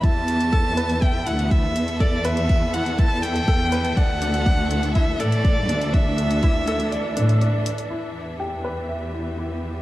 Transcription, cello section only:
X:1
M:4/4
L:1/8
Q:1/4=122
K:Dmix
V:1 name="Cello section" clef=bass
E,,4- E,, D,,2 E,,- | E,,6 E,,2 | D,,4- D,, A,,2 D,,- | D,,4- D,, A,,2 z |
E,,8 |]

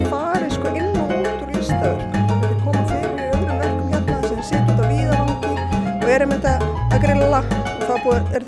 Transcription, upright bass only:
X:1
M:4/4
L:1/8
Q:1/4=201
K:Bbm
V:1 name="Upright bass" clef=bass
z3 F,,3 C,,2- | C,,3 G,,2 G,, A,,2- | A,,3 E,,3 F,,2- | F,,3 C,,2 C,, B,,,2- |
B,,,3 F,,3 C,,2- | C,,3 E,,2 B,,, A,,,2- | A,,,3 D,,3 F,,2 |]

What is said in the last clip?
farið sko inn og út úr listaverkum. Þeir vilja koma fyrir í öðrum verkum hérna sem setja út á víðavangi og erum þetta að grilla og það búið, er